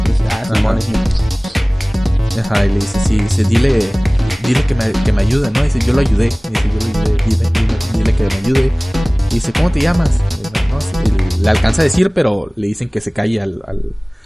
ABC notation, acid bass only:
X:1
M:4/4
L:1/16
Q:"Swing 16ths" 1/4=120
K:F#phr
V:1 name="Acid bass" clef=bass
F,, A,, F,, F, F,, F,, G,, F, F,, A,, F,, F, F,, F,, G,, F, | F,, A,, F,, F, F,, F,, G,, F, F,, A,, F,, F, F,, F,, G,, F, | F,, A,, F,, F, F,, F,, G,, F, F,, A,, F,, F, F,, F,, G,, F, | E,, G,, E,, E, E,, E,, F,, E, E,, G,, E,, E, E,, E,, F,, E, |
E,, G,, E,, E, E,, E,, F,, E, E,, G,, E,, E, E,, E,, F,, E, | E,, G,, E,, E, E,, E,, F,, E, E,, G,, E,, E, E,, E,, F,, E, |]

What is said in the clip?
Y dice, "Ah, Simón es mi Ajá, y le dice, sí, dice, dile, dile que me, que me ayude, ¿no? dice, yo lo ayudé. Y dice, yo lo ayudé, dime, dime, dile que me ayude. Y dice, ¿cómo te llamas? no, no, le alcanza a decir, pero le dicen que se calle al, al,